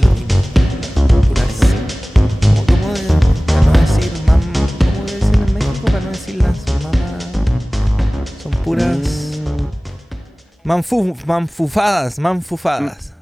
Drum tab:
HH |xxoxxxoxxxoxxxox|xxoxxxoxxxoxxxox|xxoxxxoxxxoxxxox|xxoxxxoxxxoxxxox|
SH |xxxxxxxxxxxxxxxx|xxxxxxxxxxxxxxxx|xxxxxxxxxxxxxxxx|xxxxxxxxxxxxxxxx|
SD |----o-----r-o---|----o-----r-o---|----o-----r-o---|----o-----r-o---|
BD |o---o---oo--o---|o---o---o--oo---|o---o---oo--o---|o---o---o--oo---|

HH |xxoxxxoxxxoxxxox|xxoxxxoxxxoxxxox|
SH |xxxxxxxxxxxxxxxx|xxxxxxxxxxxxxxxx|
SD |----o-----r-o---|--r-o----or-o---|
BD |o---o---oo--o---|o---o---o--oo---|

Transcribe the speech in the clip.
lo mismo. Puras... Es lo mismo. ¿Cómo, cómo, eh, para no decir mam... ¿Cómo dicen en México? Para no decir las mamas... Son puras... Mm, Manfu- manfufadas, manfufadas.